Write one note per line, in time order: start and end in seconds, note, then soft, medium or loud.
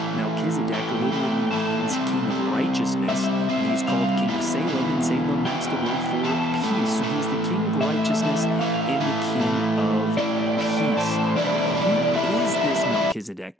0.00 0.72 A2 medium
0.00 0.73 E3 medium
0.00 0.73 A3 medium
0.73 1.11 A2 medium
0.73 1.12 E3 loud
0.73 1.12 A3 medium
0.73 0.80 G5 medium
0.81 0.87 G5 medium
0.88 0.94 G5 medium
0.95 1.02 G5 medium
1.03 1.10 G5 medium
1.10 1.50 A2 medium
1.10 1.52 E3 medium
1.10 1.52 A3 medium
1.10 1.17 G5 medium
1.17 1.24 G5 medium
1.24 1.31 G5 medium
1.32 1.38 G5 medium
1.38 1.45 G5 medium
1.47 1.50 G5 medium
1.47 1.57 A5 medium
1.51 1.89 A2 medium
1.51 1.91 E3 medium
1.51 1.90 A3 medium
1.58 1.65 A5 medium
1.66 1.72 A5 medium
1.72 1.80 A5 medium
1.81 1.88 A5 medium
1.91 2.29 C3 medium
1.91 2.30 G3 medium
1.91 2.30 C4 loud
2.30 3.08 C3 medium
2.30 3.08 G3 medium
2.30 3.09 C4 medium
3.08 3.47 C3 loud
3.08 3.48 G3 loud
3.08 3.49 C4 loud
3.08 3.16 E5 medium
3.17 3.23 E5 medium
3.23 3.30 E5 medium
3.31 3.38 E5 medium
3.39 3.44 E5 medium
3.45 3.87 C3 medium
3.45 3.52 E5 medium
3.49 3.88 G3 medium
3.49 3.88 C4 medium
3.49 3.61 E5 medium
3.61 3.68 E5 medium
3.68 3.76 E5 medium
3.77 3.84 E5 medium
3.87 4.25 C3 medium
3.87 4.26 G3 medium
3.87 4.26 C4 medium
3.87 3.94 F5 loud
3.95 4.02 F5 medium
4.03 4.08 F5 medium
4.09 4.16 F5 medium
4.17 4.24 F5 medium
4.28 4.65 E2 medium
4.28 4.66 B2 loud
4.28 4.68 E3 loud
4.66 5.44 E2 medium
4.66 5.45 B2 medium
4.66 5.46 E3 medium
5.45 5.84 E2 medium
5.45 5.84 B2 loud
5.45 5.86 E3 loud
5.45 5.53 G5 medium
5.53 5.60 G5 medium
5.61 5.67 G5 medium
5.68 5.75 G5 medium
5.75 5.81 G5 medium
5.82 6.23 E2 medium
5.82 6.23 B2 medium
5.82 5.89 G5 medium
5.86 6.25 E3 medium
5.86 5.97 G5 medium
5.97 6.04 G5 medium
6.04 6.11 G5 medium
6.11 6.18 G5 medium
6.19 6.23 G5 medium
6.24 6.61 E2 medium
6.24 6.62 B2 medium
6.24 6.64 E3 loud
6.24 6.31 A5 loud
6.31 6.38 A5 medium
6.38 6.46 A5 loud
6.46 6.52 A5 medium
6.53 6.60 A5 medium
6.63 7.02 A2 medium
6.63 7.03 E3 loud
6.63 7.04 A3 loud
7.03 7.80 A2 medium
7.03 7.82 E3 medium
7.03 7.82 A3 loud
7.81 8.20 A2 loud
7.81 8.22 E3 loud
7.81 8.22 A3 loud
7.81 7.87 E5 medium
7.87 7.95 E5 medium
7.96 8.03 E5 medium
8.04 8.10 E5 medium
8.11 8.18 E5 medium
8.19 8.59 A2 medium
8.19 8.61 E3 medium
8.19 8.25 E5 medium
8.23 8.61 A3 medium
8.23 8.32 E5 medium
8.33 8.40 E5 medium
8.42 8.48 E5 medium
8.48 8.56 E5 medium
8.59 8.99 A2 medium
8.59 9.00 E3 medium
8.59 9.00 A3 loud
8.59 8.65 F5 loud
8.65 8.73 F5 medium
8.74 8.81 F5 loud
8.81 8.88 F5 medium
8.89 8.96 F5 medium
9.00 9.38 A2 medium
9.00 9.39 E3 loud
9.00 9.40 A3 loud
9.40 10.17 A2 medium
9.40 10.17 E3 medium
9.40 10.18 A3 medium
10.17 10.56 A2 loud
10.17 10.57 E3 loud
10.17 10.57 A3 loud
10.17 10.24 D5 loud
10.17 10.24 G5 medium
10.24 10.31 D5 medium
10.24 10.32 G5 medium
10.32 10.39 D5 medium
10.32 10.39 G5 medium
10.39 10.46 D5 medium
10.39 10.46 G5 medium
10.47 10.53 D5 medium
10.47 10.54 G5 medium
10.53 10.95 A2 medium
10.53 10.61 D5 medium
10.53 10.61 G5 medium
10.58 10.96 E3 medium
10.58 10.97 A3 loud
10.58 10.68 D5 medium
10.58 10.69 G5 medium
10.69 10.77 D5 medium
10.69 10.77 G5 medium
10.77 10.83 D5 medium
10.77 10.84 G5 medium
10.84 10.91 D5 medium
10.84 10.91 G5 medium
10.92 10.99 D5 medium
10.92 10.97 G5 medium
10.97 11.34 A2 medium
10.97 11.34 E3 medium
10.97 11.34 A3 loud
10.97 11.05 C5 medium
10.97 11.04 A5 loud
11.04 11.12 C5 medium
11.04 11.10 A5 medium
11.11 11.20 C5 medium
11.11 11.18 A5 medium
11.19 11.29 C5 medium
11.19 11.26 A5 medium
11.26 11.38 C5 medium
11.26 11.34 A5 medium
11.36 12.19 E2 loud
11.36 12.15 B2 medium
11.36 11.78 E3 loud
11.36 11.77 G3 loud
11.36 11.76 D4 loud
11.36 11.74 E4 loud
11.36 11.44 D5 loud
11.44 11.49 D5 medium
11.50 11.57 D5 medium
11.59 11.66 D5 medium
11.67 11.72 D5 loud
11.73 12.16 D4 medium
11.73 12.17 E4 medium
11.73 11.80 D5 medium
11.77 12.13 E3 medium
11.77 12.15 G3 medium
11.81 11.88 D5 medium
11.89 11.95 D5 medium
11.96 12.02 D5 medium
12.03 12.10 D5 medium
12.14 12.55 E3 medium
12.14 12.54 G3 medium
12.14 12.54 D4 medium
12.14 12.52 E4 medium
12.14 12.23 E5 loud
12.24 12.31 E5 medium
12.31 12.38 E5 medium
12.38 12.45 E5 medium
12.45 12.53 E5 medium
12.53 12.91 E3 medium
12.53 12.92 G3 medium
12.53 12.94 D4 medium
12.53 12.94 E4 medium
12.53 12.61 E5 medium
12.61 12.68 E5 loud
12.69 12.76 E5 medium
12.76 12.83 E5 loud
12.84 12.91 E5 medium
12.92 13.12 E3 medium
12.92 13.12 G3 medium
12.92 13.12 D4 medium
12.92 13.12 E4 medium
12.92 12.99 E5 loud
12.99 13.05 E5 medium
13.06 13.12 E5 loud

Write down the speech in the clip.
Melchizedek, literally means king of righteousness. And he's called king of Salem. And Salem, that's the word for peace. So he is the king of righteousness and the king of peace. Now, who is this Melchizedek?